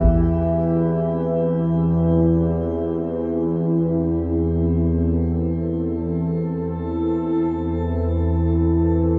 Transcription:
Already playing: E2 E3 E4 G4
0.03 E2, taiko
0.78 C4
4.66 A4

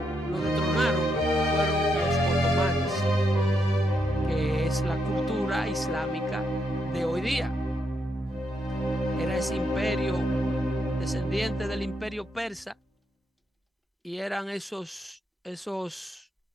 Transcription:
Already playing: D2 D3
0.00 F4
0.36 D#2 D#3 D#4 C5 D#5
0.78 G4
1.16 D#2 D#3 A#4 D#5 G5
1.57 G#4
1.98 F1 F2 D5 F5
2.89 G1 G2 G4 C5 D#5
3.38 B4 D5
3.89 C2 C3 D#4 G4 C5
4.96 C2 C3
6.07 C2 C3
7.18 C2 C3
8.31 C2 C3 G3 C4 D#4 C5

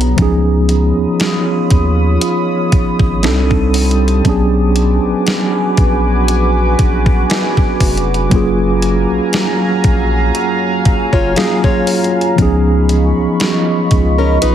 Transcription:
Already playing: B1 F#3 B3 D4 G#4 C#5 A#5
0.01 closed hi-hat
0.16 C#2 F3 B3 C#4 F4 C#5 B5 D#6, kick, closed hi-hat
0.21 D#4 G#4
0.69 closed hi-hat
0.97 D#2
1.20 snare, closed hi-hat
1.70 D#2, kick, closed hi-hat
2.21 closed hi-hat
2.72 G#1, kick, closed hi-hat
2.99 G#1, kick
3.23 C2 G3 C4 D4 D#4 A4, snare, closed hi-hat
3.51 kick
3.74 closed hi-hat, open hi-hat
3.91 closed hi-hat
4.08 closed hi-hat
4.23 B1 F#3 B3 C#4 F#4 B4 G#5 D6, kick, closed hi-hat
4.28 D4 G#4
4.76 closed hi-hat
5.04 A#1
5.27 snare, closed hi-hat
5.77 A#1, kick, closed hi-hat
6.28 closed hi-hat
6.79 A#1, kick, closed hi-hat
7.06 kick
7.30 snare, closed hi-hat
7.57 kick
7.80 F1, kick, closed hi-hat, open hi-hat
7.97 closed hi-hat
8.14 closed hi-hat
8.29 F#1 F#3 A#3 C#4 F5 G#5 A#5, kick, closed hi-hat
8.34 F4 G#4
8.82 closed hi-hat
9.10 A#1
9.33 snare, closed hi-hat
9.84 A#1, kick, closed hi-hat
10.35 closed hi-hat
10.85 F#1, kick, closed hi-hat
11.13 F#1 F4 C#5, kick
11.36 F#3 A#3 C#4 F4 G#4 F5, snare, closed hi-hat
11.64 F4 C#5, kick
11.87 closed hi-hat, open hi-hat
12.04 closed hi-hat
12.21 closed hi-hat
12.36 C#2 F3 B3 C#4 F4 D#5 B5 C#6, kick, closed hi-hat
12.41 D#4 G#4
12.89 closed hi-hat
13.17 C#2
13.40 snare, closed hi-hat
13.91 C#2, kick, closed hi-hat
14.18 C#4 A#4
14.42 B1 D#4 B4 D#6, closed hi-hat

